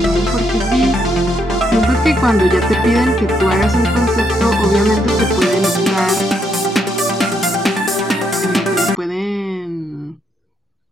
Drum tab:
HH |----------------|----------------|----------------|xxoxxxoxxxoxxxox|
SD |----------------|----------------|----------------|o---o---o---o---|

HH |xxoxxxoxxxoxxxox|
SD |o---o---o---o---|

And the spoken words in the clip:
bien, porque sí, Siento que cuando ya te piden que tú hagas un concepto, obviamente te pueden dar, eh, te lo pueden,